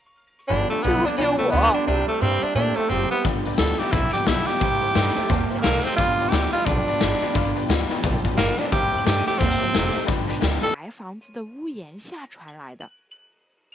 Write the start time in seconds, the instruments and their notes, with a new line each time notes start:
0.48 upright bass G1, steel-string acoustic guitar G2 D3 F3 B3 F4 G4, clean electric guitar G2 D3, tenor saxophone D4, honky-tonk piano B4 D5 G5
0.70 steel-string acoustic guitar F3 B3 F4 G4, tenor saxophone A3, honky-tonk piano B4 D5 G5, muted upright bass stroke
0.83 upright bass B1, steel-string acoustic guitar G2 D3 F3 B3 F4 G4, clean electric guitar G2 D3, tenor saxophone B3, honky-tonk piano B4 D5 G5
1.04 clean electric guitar G2 D3, steel-string acoustic guitar F3 B3 F4 G4, tenor saxophone D4, honky-tonk piano B4 D5 A5, muted upright bass stroke
1.17 upright bass B1, clean electric guitar G2 E3, steel-string acoustic guitar F3 B3 F4 G4, tenor saxophone D4, honky-tonk piano B4 D5 G5
1.38 upright bass C2, steel-string acoustic guitar F3 B3 F4 G4, tenor saxophone A3, honky-tonk piano B4 D5 G5
1.51 upright bass D2, steel-string acoustic guitar G2 D3 F3 B3 F4 G4, clean electric guitar G2 D3, tenor saxophone B3, honky-tonk piano B4 D5 G5
1.72 clean electric guitar G2 D3, steel-string acoustic guitar F3 B3 F4 G4, tenor saxophone D4, honky-tonk piano B4 D5 G5
1.86 upright bass C2, steel-string acoustic guitar C3 G3 A#3 E4 G4, clean electric guitar C3 G3, tenor saxophone D4, honky-tonk piano C5 E5 G5
2.07 tenor saxophone A3, steel-string acoustic guitar A#3 E4 G4, honky-tonk piano C5 E5 G5, muted upright bass stroke
2.21 upright bass G2, steel-string acoustic guitar C3 G3 A#3 E4 G4, clean electric guitar C3 G3, tenor saxophone C4, honky-tonk piano C5 E5 A#5
2.42 clean electric guitar C3 G3, steel-string acoustic guitar A#3 E4 G4, tenor saxophone D4, honky-tonk piano C5 E5 A5, muted upright bass stroke
2.55 upright bass A#2, clean electric guitar C3 A3, steel-string acoustic guitar G3 A#3 E4 G4, tenor saxophone D4, honky-tonk piano C5 E5 G5
2.76 tenor saxophone A3, steel-string acoustic guitar A#3 E4 G4, honky-tonk piano C5 E5 G5, muted upright bass stroke
2.89 upright bass F#1, clean electric guitar C3 G3, steel-string acoustic guitar C3 G3 A#3 E4 G4, tenor saxophone C4, honky-tonk piano C5 E5 G5
3.11 clean electric guitar C3 G3, steel-string acoustic guitar A#3 E4 G4, tenor saxophone B3, honky-tonk piano C5 E5 G5, muted upright bass stroke
3.24 upright bass G1, steel-string acoustic guitar G2 D3 F3 B3 F4 G4, clean electric guitar G2 D3, honky-tonk piano B4 D5 G5, kick, closed hi-hat
3.45 upright bass B1, steel-string acoustic guitar B3 F4 G4, honky-tonk piano B4 D5 G5, closed hi-hat
3.49 steel-string acoustic guitar F3
3.58 upright bass D2, steel-string acoustic guitar G2 D3 F3 B3 F4 G4, clean electric guitar G2 E3, tenor saxophone A4, honky-tonk piano B4 D5 G5, snare, closed hi-hat
3.79 clean electric guitar G2 E3, steel-string acoustic guitar F3 B3 F4 G4, tenor saxophone G4, honky-tonk piano B4 D5 E5, closed hi-hat
3.91 upright bass B1, clean electric guitar G2 F3, steel-string acoustic guitar F3 B3 F4, tenor saxophone E4, honky-tonk piano B4 D5 G5, kick, closed hi-hat
3.96 steel-string acoustic guitar G4
4.13 steel-string acoustic guitar F3 B3 F4 G4, tenor saxophone G4, honky-tonk piano B4 D5, muted upright bass stroke, closed hi-hat
4.17 honky-tonk piano G5
4.26 upright bass B1, steel-string acoustic guitar G2 D3 F3 B3 F4 G4, clean electric guitar G2 E3, tenor saxophone E4, honky-tonk piano B4 D5 G5, snare, closed hi-hat
4.47 clean electric guitar G2 E3, steel-string acoustic guitar F3 B3 F4 G4, tenor saxophone G4, honky-tonk piano B4 D5 F5, muted upright bass stroke, closed hi-hat
4.60 upright bass C2, steel-string acoustic guitar C3 G3 A#3 E4 G4, clean electric guitar C3 G3, honky-tonk piano C5 E5 G5, kick, closed hi-hat
4.81 upright bass E2, steel-string acoustic guitar A#3 E4 G4, honky-tonk piano C5 E5 G5, closed hi-hat
4.94 upright bass G2, steel-string acoustic guitar C3 G3 A#3 E4 G4, clean electric guitar C3 A3, honky-tonk piano C5 E5 G5, snare, closed hi-hat
5.16 clean electric guitar C3 A3, steel-string acoustic guitar A#3 E4 G4, honky-tonk piano C5 E5 G5, muted upright bass stroke, closed hi-hat
5.29 upright bass E2, clean electric guitar C3 A#3, steel-string acoustic guitar G3 A#3 E4 G4, honky-tonk piano C5 E5 A5, kick, closed hi-hat
5.50 steel-string acoustic guitar A#3 E4 G4, honky-tonk piano C5 E5 G5, muted upright bass stroke, closed hi-hat
5.62 upright bass C2, clean electric guitar C3 A3, steel-string acoustic guitar C3 G3 A#3 E4 G4, tenor saxophone A#3, honky-tonk piano C5 E5, snare, closed hi-hat
5.66 honky-tonk piano A5
5.83 clean electric guitar C3 A3, tenor saxophone C4, steel-string acoustic guitar E4 G4, honky-tonk piano C5 E5 G5, closed hi-hat
5.88 steel-string acoustic guitar A#3
5.96 upright bass G1, clean electric guitar G2 D3, steel-string acoustic guitar G2 D3 F3 B3 F4 G4, tenor saxophone F4, honky-tonk piano B4 D5, kick, closed hi-hat
6.00 honky-tonk piano G5
6.19 upright bass B1, steel-string acoustic guitar F3 B3 F4 G4, honky-tonk piano B4 D5 G5, closed hi-hat
6.29 upright bass D2, steel-string acoustic guitar G2 D3 F3 B3 F4 G4, clean electric guitar G2 E3, tenor saxophone G4, honky-tonk piano B4, snare, closed hi-hat
6.33 honky-tonk piano D5 G5
6.52 clean electric guitar G2 E3, steel-string acoustic guitar F3 B3 F4 G4, tenor saxophone F4, honky-tonk piano B4 D5 G5, closed hi-hat
6.65 upright bass B1, clean electric guitar G2 F3, steel-string acoustic guitar F3 B3 F4 G4, tenor saxophone D4, honky-tonk piano B4 D5, kick, closed hi-hat
6.69 honky-tonk piano G5
6.87 steel-string acoustic guitar F3 B3 F4 G4, honky-tonk piano B4 D5 G5, muted upright bass stroke, closed hi-hat
7.00 upright bass G1, clean electric guitar G2 E3, steel-string acoustic guitar G2 D3 F3 B3 F4 G4, honky-tonk piano B4 D5 G5, snare, closed hi-hat
7.21 clean electric guitar G2 E3, steel-string acoustic guitar F3 B3 F4 G4, honky-tonk piano B4 D5 G5, muted upright bass stroke, closed hi-hat
7.34 upright bass G1, clean electric guitar G2 D3, steel-string acoustic guitar G2 D3 F3 B3 F4 G4, honky-tonk piano B4 D5 F5, kick, closed hi-hat
7.55 upright bass B1, steel-string acoustic guitar F3 B3 F4 G4, honky-tonk piano B4 D5 G5, closed hi-hat
7.69 upright bass D2, steel-string acoustic guitar G2 D3 F3 B3 F4 G4, clean electric guitar G2 E3, honky-tonk piano B4 D5 G5, snare, closed hi-hat
7.90 clean electric guitar G2 E3, steel-string acoustic guitar F3 B3 F4 G4, honky-tonk piano B4 D5 G5, closed hi-hat
8.02 upright bass B1, clean electric guitar G2 F3, steel-string acoustic guitar F3 B3 F4 G4, honky-tonk piano B4 D5 G5, kick, closed hi-hat
8.24 steel-string acoustic guitar F3 B3 F4 G4, honky-tonk piano B4 D5 G5, muted upright bass stroke, kick, closed hi-hat
8.37 upright bass G1, steel-string acoustic guitar G2 D3 F3 B3 F4 G4, clean electric guitar G2 E3, tenor saxophone A#3, honky-tonk piano B4 D5 G5, snare, closed hi-hat
8.58 clean electric guitar G2 E3, steel-string acoustic guitar F3 B3 F4 G4, tenor saxophone D4, honky-tonk piano B4 D5 G5, muted upright bass stroke, closed hi-hat
8.71 upright bass C2, clean electric guitar C3 G3, steel-string acoustic guitar C3 G3 A#3 E4 G4, tenor saxophone G4, honky-tonk piano C5 E5 G5, kick, closed hi-hat
8.92 upright bass E2, steel-string acoustic guitar A#3 E4 G4, honky-tonk piano C5 E5 G5, closed hi-hat
9.05 upright bass G2, clean electric guitar C3 A3, steel-string acoustic guitar C3 G3 A#3 E4 G4, tenor saxophone G4, honky-tonk piano C5 E5 G5, snare, closed hi-hat
9.26 clean electric guitar C3 A3, steel-string acoustic guitar A#3 E4 G4, tenor saxophone G4, honky-tonk piano C5 E5 G5, muted upright bass stroke, closed hi-hat
9.39 upright bass E2, clean electric guitar C3 A#3, steel-string acoustic guitar G3 A#3 E4 G4, tenor saxophone C4, honky-tonk piano C5 E5 G5, kick, closed hi-hat
9.60 steel-string acoustic guitar A#3 E4 G4, honky-tonk piano C5 E5 G5, muted upright bass stroke, closed hi-hat
9.73 upright bass F1, steel-string acoustic guitar C3 G3 A#3 E4 G4, clean electric guitar C3 A3, honky-tonk piano C5 E5 A#5, snare, closed hi-hat
9.93 clean electric guitar C3 A3, steel-string acoustic guitar A#3 E4 G4, honky-tonk piano C5 E5 G5, muted upright bass stroke, closed hi-hat
10.06 upright bass G1, clean electric guitar G2 D3, steel-string acoustic guitar G2 D3 F3 B3 D4 G4, honky-tonk piano B4 D5 G5, kick, closed hi-hat
10.28 upright bass B1, steel-string acoustic guitar B3 D4 G4, honky-tonk piano B4 D5 G5, closed hi-hat
10.32 steel-string acoustic guitar F3
10.41 upright bass D2, clean electric guitar G2 E3, steel-string acoustic guitar G2 D3 F3 B3 D4 G4, honky-tonk piano B4 D5 G5, snare, closed hi-hat
10.62 clean electric guitar G2 E3, steel-string acoustic guitar B3 D4 G4, tenor saxophone A4, honky-tonk piano B4 D5 G5, closed hi-hat
10.66 steel-string acoustic guitar F3